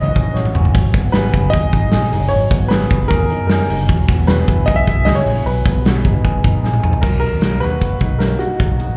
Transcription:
Already playing: C#2 E3 A#3 C#4 D#5
0.06 F#4
0.15 A#1 C#4, kick, hi-hat pedal, open hi-hat
0.34 F#4 C#5, snare
0.45 high tom
0.55 F#1 C#4, mid tom
0.65 floor tom
0.74 G#1 F#3, kick, splash
0.94 G#1 B3, kick, hi-hat pedal, open hi-hat
1.12 G#4 B4, snare, hi-hat pedal, open hi-hat
1.33 F#1 C#4, kick, snare, hi-hat pedal, open hi-hat
1.44 D#4
1.50 D#2 G#4 D#5, kick, hi-hat pedal, open hi-hat
1.72 G#1 D#4, kick, hi-hat pedal, open hi-hat
1.92 A#1 G#4, snare, hi-hat pedal, open hi-hat
2.12 F#1 D#4, hi-hat pedal, open hi-hat
2.29 G#1 F#3 C#5, hi-hat pedal, open hi-hat
2.51 G#1 B3, kick, hi-hat pedal, open hi-hat
2.68 G#4 B4, snare, hi-hat pedal, open hi-hat
2.90 F#1 C#4, kick, hi-hat pedal, open hi-hat
3.00 D#4
3.08 D#2 G#4 A#4, kick, hi-hat pedal, open hi-hat
3.30 F#2 D#4, hi-hat pedal, open hi-hat
3.47 G#4 A#4, snare, hi-hat pedal, open hi-hat
3.70 F#1 D#4, hi-hat pedal, open hi-hat
3.89 E1 F#3, kick, hi-hat pedal, open hi-hat
4.09 E1 B3, kick, hi-hat pedal, open hi-hat
4.27 F#4 B4, snare, hi-hat pedal, open hi-hat
4.39 G#4
4.48 E1 E4, kick, hi-hat pedal, open hi-hat
4.66 B1 G#4 D#5, kick, hi-hat pedal, open hi-hat
4.76 E5
4.87 B1 E4, kick, hi-hat pedal, open hi-hat
5.05 C#2 G#4 D#5, snare, hi-hat pedal, open hi-hat
5.15 C#5
5.26 A#1 E4, hi-hat pedal, open hi-hat
5.45 B1 F#3 B4, hi-hat pedal, open hi-hat
5.65 B1 B3, kick, hi-hat pedal, open hi-hat
5.85 F#4, snare, hi-hat pedal, open hi-hat
5.96 G#4
6.05 G#1 D#4, kick, hi-hat pedal, open hi-hat
6.24 F#1 G#4, kick, hi-hat pedal, open hi-hat
6.44 A#1 D#4, kick, hi-hat pedal, open hi-hat
6.64 G#4, snare
6.74 high tom
6.83 A#1 D#4, mid tom
6.93 floor tom
7.01 B1 F#3 A#4, kick, crash
7.20 D#4 A#4, closed hi-hat
7.32 D#2
7.41 B1 A#3, snare, closed hi-hat
7.60 D#2 F#4 B4, snare, closed hi-hat
7.81 kick, closed hi-hat
8.00 B1 D#4, kick, closed hi-hat
8.19 A#3 A#4, snare, closed hi-hat
8.39 D#4 F#4, closed hi-hat
8.60 B1 F#3, kick, closed hi-hat
8.80 D#4, closed hi-hat
8.89 A#1

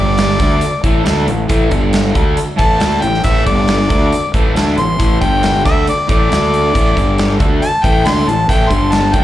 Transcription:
Already playing: G1 G2 D3 G3 D5
0.18 snare, closed hi-hat
0.39 D2 D3 A3 D4, kick, closed hi-hat
0.61 closed hi-hat
0.83 A1 A2 E3 A3, kick, closed hi-hat
1.04 D2 D3 A3 D4, snare, closed hi-hat
1.27 A1 A2 E3, closed hi-hat
1.48 A1 A2 E3 A3, kick, closed hi-hat
1.70 G1 G2 D3 G3, kick, closed hi-hat
1.93 snare, closed hi-hat
2.14 D2 D3 A3 D4, kick, closed hi-hat
2.37 closed hi-hat
2.57 A1 A2 E3 A3 A5, kick, closed hi-hat
2.80 D2 D3 A3 D4, snare, closed hi-hat
3.01 A1 A2 E3 G5, closed hi-hat
3.14 snare
3.23 A1 A2 E3 A3 E5, kick, closed hi-hat
3.45 G1 G2 D3 G3 D5, kick, closed hi-hat
3.68 snare, closed hi-hat
3.89 D2 D3 A3 D4, kick, closed hi-hat
4.12 closed hi-hat
4.34 A1 A2 E3 A3, kick, closed hi-hat
4.55 D2 D3 A3 D4, snare, closed hi-hat
4.76 A1 A2 E3 C6, closed hi-hat
4.99 A1 A2 E3 A3, kick, closed hi-hat
5.21 G1 G2 D3 G3 G5, kick, closed hi-hat
5.43 snare, closed hi-hat
5.65 D2 D3 A3 D4 E5, kick, closed hi-hat
5.87 D5, closed hi-hat
6.08 A1 A2 E3 A3 D5, kick, closed hi-hat
6.30 D2 D3 A3 D4, snare, closed hi-hat
6.54 closed hi-hat
6.74 A1 A2 E3 A3, kick, closed hi-hat
6.96 G1 G2 D3 G3, kick, closed hi-hat
7.18 snare, closed hi-hat
7.39 D2 D3 A3 D4, kick, closed hi-hat
7.61 A5, closed hi-hat
7.83 A1 A2 E3 A3 G5, kick, closed hi-hat
8.05 D2 D3 A3 D4 C6, snare, closed hi-hat
8.26 A1 A2 E3 A5, closed hi-hat
8.49 A1 A2 E3 A3 G5, kick, closed hi-hat
8.70 G1 G2 D3 G3 C6, kick, closed hi-hat
8.92 A5, snare, closed hi-hat
9.13 D2 D3 A3 D4 G5, kick, closed hi-hat

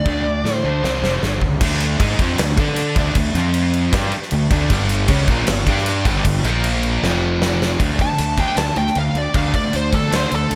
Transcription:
Already playing: D5
0.05 D2 D3 A3 D4, kick
0.26 D3 A3
0.44 A2 D3 A3, snare
0.56 C5
0.64 D2 D3 A3 D4
0.84 C2 C3 G3 C4, snare
1.02 F1 C3 G3 C4, snare
1.22 G1 G2 D3 G3, snare
1.41 C#2 G2 D3, kick
1.61 D2 D3 A3 D4, kick, crash
1.80 crash
1.99 G#2 G#3 D#4 G#4, kick, crash
2.19 F2 F3 C4 F4, kick, crash
2.38 D2 D3 A3, snare, crash
2.58 D3 D4 A4 D5, kick, crash
2.76 crash
2.96 D2 D3 A3 D4, kick, crash
3.15 D2 D3 A3, kick, crash
3.34 F2 F3 C4, crash
3.38 F4
3.54 crash
3.74 crash
3.93 G2 G3 D4 G4, kick, snare, crash
4.12 crash
4.23 snare
4.31 D2 D3 A3, crash
4.51 D2 D3 A3 D4, kick, crash
4.70 G1 G2 D3 G3, kick, crash
4.89 crash
5.08 C#2 C#3 G#3 C#4, kick, crash
5.28 A#1 A#2 F3 A#3, kick, crash
5.47 G1 G2 D3, snare, crash
5.67 G2 G3 D4 G4, kick, crash
5.78 snare
5.86 crash
6.05 G1 G2 D3 G3, kick, crash
6.25 G1 G2 D3, kick, crash
6.44 A#1 A#2 F3 A#3, crash
6.64 crash
6.83 crash
7.03 F1 F2 C3 F3, snare
7.42 snare
7.62 snare
7.80 D2 D3 A3 D4, kick, crash
7.99 D3 A3 A5, kick, crash
8.18 D2 D3 A3, crash
8.37 D3 A3 D4 G5, kick, crash
8.57 D2 D3 A3 A5, snare, crash
8.76 D2 D3 A3 G5, crash
8.87 snare
8.95 D2 D3 A3 F5, crash
9.14 D2 D3 A3, crash
9.18 D5
9.34 D2 D3 A3 D4 F5, kick, crash
9.54 D3 A3 D5, kick, crash
9.73 D2 D3 A3 C5, crash
9.93 D3 A3 A4, kick, crash
10.11 D2 D3 A3 D4, snare, crash
10.16 C5
10.31 D2 D3 A3 A4, crash
10.51 D2 D3 A3, crash

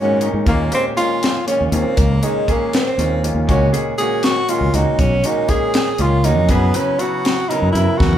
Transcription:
Already playing: G#2 A#2 D#3 G#3 C#4
0.00 F#4
0.20 A#2 D#3 G#3 C#4 D#4, closed hi-hat
0.34 G#2
0.46 D#2 A#2 D#3 G#3 A#3 C#4 F4, kick, closed hi-hat
0.71 A#2 D#3 G#3 C4 C#4 G4, closed hi-hat
0.96 A#2 D#3 G#3 C#4 F4, closed hi-hat
1.23 snare, closed hi-hat
1.46 A#2 D#3 G#3 C#4 F4, closed hi-hat
1.61 D#2
1.65 C#4
1.72 D#2 A#2 D#3 G#3 C4 C#4 F4, closed hi-hat
1.97 C#2 A#3, kick, closed hi-hat
2.22 A#2 D#3 G#3 C#4 D#4, closed hi-hat
2.47 A#2 D#3 G#3 C#4 G#4, kick, closed hi-hat
2.52 A#3
2.73 C4, snare, closed hi-hat
2.97 D#2 A#2 D#3 G#3 C#4 F4, closed hi-hat
3.23 A#2 D#3 G#3 C#4 F4, closed hi-hat
3.35 D#2
3.47 C#2 A#2 D#3 G#3 C#4 F#4, kick, closed hi-hat
3.71 A#2 D#3 G#3 C#4 G#4, closed hi-hat
3.98 A#2 D#3 G#3 C#4 F#4 G#4, closed hi-hat
4.23 F#4, snare, closed hi-hat
4.48 A#2 D#3 G#3 C#4 F4 F#4, closed hi-hat
4.61 C#2
4.73 C#2 A#2 D#3 G#3 C#4 D#4 F#4, closed hi-hat
4.99 B1 C#4, kick, closed hi-hat
5.23 A#2 D#3 G#3 C#4 D#4 F#4, closed hi-hat
5.47 A#2 D#3 G#3 C#4 G#4, kick, closed hi-hat
5.74 snare, closed hi-hat
5.98 C#2 A#2 D#3 G#3 C#4 F4, closed hi-hat
6.24 A#2 D#3 G#3 C#4 D#4 F#4, closed hi-hat
6.36 F2
6.49 F#2 C#3 F#3 B3 E4 G#4, kick, closed hi-hat
6.73 C#3 F#3 B3 C#4 E4 B4, closed hi-hat
6.98 C#3 F#3 B3 E4 F#4, closed hi-hat
7.25 snare, closed hi-hat
7.49 C#3 F#3 B3 D#4 E4 A#4, closed hi-hat
7.62 F#2
7.72 F#2 C#3 F#3 B3 E4, closed hi-hat
7.76 A#4
7.98 E2 F#4, kick, snare
8.13 high tom

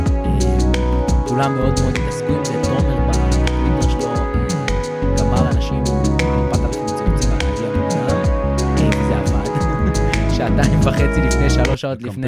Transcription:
Already playing: F#4
0.06 D#3 B3 C#4, kick, shaker
0.24 B1, mid tom
0.40 F#4, djembe slap, shaker
0.59 D#4, shaker
0.74 B4, finger snap, shaker
0.93 C#4
1.07 B1, kick, mid tom, djembe slap, djembe tone, djembe bass, shaker
1.26 G#4, djembe slap, shaker
1.41 djembe tone, shaker
1.61 F#1, djembe tone
1.77 F#1, shaker
1.95 B1 B4, finger snap, kick, mid tom, shaker
2.11 shaker
2.28 C#4, djembe tone, djembe bass
2.45 shaker
2.63 C#5, djembe bass, shaker
2.78 C#4, kick, mid tom, shaker
2.98 B1
3.13 F#4, djembe slap, shaker
3.31 D#4, shaker
3.47 B4, finger snap, shaker
3.66 C#4, mid tom
3.80 B1, kick, djembe slap, djembe tone, shaker
3.99 G#4, djembe slap, shaker
4.15 kick, shaker
4.33 B1, djembe bass
4.49 mid tom, djembe slap, shaker
4.68 F#1 B4, finger snap, djembe tone, shaker
4.84 shaker
5.02 F#1 C#4, djembe tone
5.18 djembe slap, shaker
5.36 D#2 C#5, mid tom, djembe tone, djembe bass, shaker
5.51 C#3 G#3 C#4 D#4, kick, shaker
5.70 C#2
5.85 F#4, djembe slap, shaker
6.04 D#4, shaker
6.19 B4, finger snap, mid tom, shaker
6.38 C#4
6.53 C#2, kick, djembe slap, djembe tone, djembe bass, shaker
6.72 G#4, djembe slap, shaker
6.87 djembe tone, shaker
7.06 G#1, mid tom, djembe tone
7.22 G#1, shaker
7.40 C#2 B4, finger snap, kick, shaker
7.56 shaker
7.74 C#4, djembe tone, djembe bass
7.90 mid tom, shaker
8.08 C#5, djembe bass, shaker
8.23 E3 C#4, kick, shaker
8.43 C#2
8.58 F#4, djembe slap, shaker
8.77 D#4, mid tom, shaker
8.92 B4, finger snap, shaker
9.11 C#4
9.26 C#2, kick, djembe slap, djembe tone, djembe bass, shaker
9.45 G#4, djembe slap, shaker
9.60 kick, mid tom, shaker
9.79 C#2, djembe bass
9.94 G#1, djembe slap, shaker
10.12 G#1 E4, finger snap, djembe tone, shaker
10.29 high tom, shaker
10.47 G#1 G#3, mid tom, high tom, djembe tone
10.62 C#4, mid tom, djembe slap, shaker
10.81 E4, mid tom, djembe tone, djembe bass, shaker
10.96 D#3 B3 C#4 A#4, kick, shaker
11.16 B1, mid tom
11.31 F#4, open hi-hat, shaker
11.50 D#4, shaker
11.65 G#4 B4, finger snap, shaker

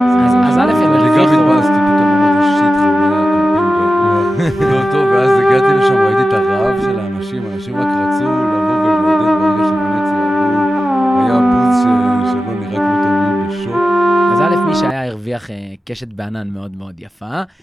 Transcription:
Already playing: G3 B3
0.64 D#4
1.60 D4
3.10 D#4
3.59 F4
4.56 G4
7.71 G3 D4
8.27 D#4
9.77 D4
10.79 C4
11.28 B3
12.75 D4
13.71 F4
14.60 F4
14.68 D#4

